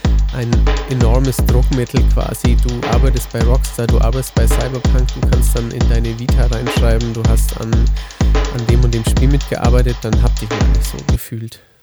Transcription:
0.05 kick, closed hi-hat
0.19 closed hi-hat
0.29 closed hi-hat
0.43 closed hi-hat
0.53 kick, closed hi-hat
0.67 snare, closed hi-hat
0.77 closed hi-hat
0.91 closed hi-hat
1.01 kick, closed hi-hat
1.15 closed hi-hat
1.25 closed hi-hat
1.39 kick, closed hi-hat
1.49 kick, closed hi-hat
1.63 closed hi-hat
1.73 closed hi-hat
1.87 closed hi-hat
1.97 kick, closed hi-hat
2.11 closed hi-hat
2.21 closed hi-hat
2.35 closed hi-hat
2.45 kick, closed hi-hat
2.59 closed hi-hat
2.69 closed hi-hat
2.83 snare, closed hi-hat
2.93 kick, closed hi-hat
3.07 closed hi-hat
3.17 closed hi-hat
3.31 closed hi-hat
3.41 kick, closed hi-hat
3.55 closed hi-hat
3.65 closed hi-hat
3.79 closed hi-hat
3.89 kick, closed hi-hat
4.03 closed hi-hat
4.13 closed hi-hat
4.27 closed hi-hat
4.37 kick, closed hi-hat
4.51 snare, closed hi-hat
4.61 closed hi-hat
4.75 closed hi-hat
4.85 kick, closed hi-hat
4.99 closed hi-hat
5.09 closed hi-hat
5.23 kick, closed hi-hat
5.33 kick, closed hi-hat
5.47 closed hi-hat
5.57 closed hi-hat
5.71 closed hi-hat
5.81 kick, closed hi-hat
5.95 closed hi-hat
6.05 closed hi-hat
6.19 closed hi-hat
6.29 kick, closed hi-hat
6.43 closed hi-hat
6.53 closed hi-hat
6.67 snare, closed hi-hat
6.77 kick, closed hi-hat
6.91 closed hi-hat
7.01 closed hi-hat
7.15 closed hi-hat
7.25 kick, closed hi-hat
7.39 closed hi-hat
7.49 closed hi-hat
7.63 closed hi-hat
7.73 kick, closed hi-hat
7.87 closed hi-hat
7.97 closed hi-hat
8.11 closed hi-hat
8.21 kick, closed hi-hat
8.35 snare, closed hi-hat
8.45 closed hi-hat
8.59 closed hi-hat
8.69 kick, closed hi-hat
8.83 closed hi-hat
8.93 closed hi-hat
9.07 kick, closed hi-hat
9.17 kick, closed hi-hat
9.31 closed hi-hat
9.41 closed hi-hat
9.55 closed hi-hat
9.65 kick, closed hi-hat
9.79 closed hi-hat
9.89 closed hi-hat
10.03 closed hi-hat
10.13 kick, closed hi-hat
10.27 closed hi-hat
10.37 closed hi-hat
10.51 snare, closed hi-hat
10.61 kick, closed hi-hat
10.75 closed hi-hat
10.85 closed hi-hat
10.99 closed hi-hat
11.09 kick, closed hi-hat

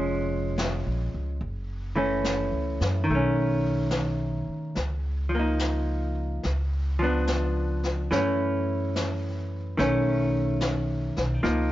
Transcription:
Already playing: F1 F3 G#3 C#4
0.58 snare, hi-hat pedal
0.86 A#1
1.14 C#2
1.41 F#1, brush sweep
1.95 E3 A3 C#4
2.24 snare, hi-hat pedal
2.52 C#2
2.80 F#2, snare
3.04 D#3, brush sweep
3.09 B1 A3
3.15 C#4
3.91 snare, hi-hat pedal
4.48 muted upright bass stroke
4.75 C#2, brush sweep, snare
5.29 F3
5.35 A#3
5.40 D#4
5.59 snare, hi-hat pedal
6.43 C#2, brush sweep, snare
6.99 F3 B3
7.04 D4
7.27 snare, hi-hat pedal
7.83 snare
8.11 F#2 E3 A3 C#4, brush sweep, snare
8.96 snare, hi-hat pedal
9.77 B1 D#3 A3 C#4, brush sweep, snare
10.61 snare, hi-hat pedal
11.16 B1, snare
11.43 C#2 F3 A#3 D#4, brush sweep, snare

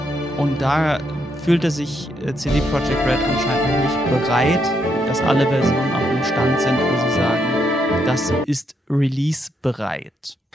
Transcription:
Already playing: D2 D3 F3 D4 D5
0.09 D3
0.33 D3
0.42 D3
0.50 D3
0.58 D3
0.67 D3
0.75 D3
0.84 D3
1.00 D3
1.09 D3
1.17 D3
1.25 D3
1.34 D3
1.42 D3
1.51 D3
1.59 D3
1.67 D3
1.76 D3
1.83 D3
1.91 D3
2.00 D3
2.08 D3
2.17 D3
2.24 D3
2.33 D3
2.41 D3
2.47 D2 A2 D3 A3 D4 A4 D5 F5, concert bass drum, crash
2.86 D2 E4 A4 D5 E5
2.90 A3
3.27 D2 A2 A3 D4 F4 A4 D5 F5
3.45 A4 A5
3.65 D2 A3 G4 A4 D5 G5
3.84 A4 A5
4.04 E1 E2 A2 A3 C#4 G4 A4 C#5 E5 G5
4.42 E1 E2 A3 A4 C#5 E5
4.82 E1 E2 A2 A3 C#4 A4 C#5 E5 A5
5.21 E1 E2 G2 A3 A4 C#5
5.60 F1 F2 A3 D4 G4 A4 D5 G5
5.99 F1 F2 A3 A4 C5 D5
6.37 F1 F2 A3 A4 D5
6.76 F1 F2 A3 F4 A4 D5 F5
7.14 F1 F2 A3 E4 A4 D5 E5
7.52 F1 F2 A3 A4 D5
7.89 F1 F2 A3 A4 D5
8.27 F1 F2 A3 D4 A4 A#4 D5

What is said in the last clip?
Und da fühlte sich äh, CD Projekt Red anscheinend noch nicht bereit, dass alle Versionen auf einem Stand sind, wo sie sagen, das ist release bereit.